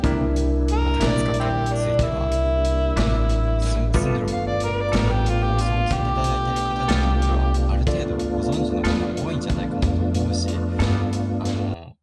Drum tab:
HH |xxxxxxxxxxxx|xxxxxxxxxxxx|xxxxxxxxxxxx|
SD |---o-----o-o|---o-----o--|---o-----o-o|
BD |o-----o-----|o-----o-----|o----oo-----|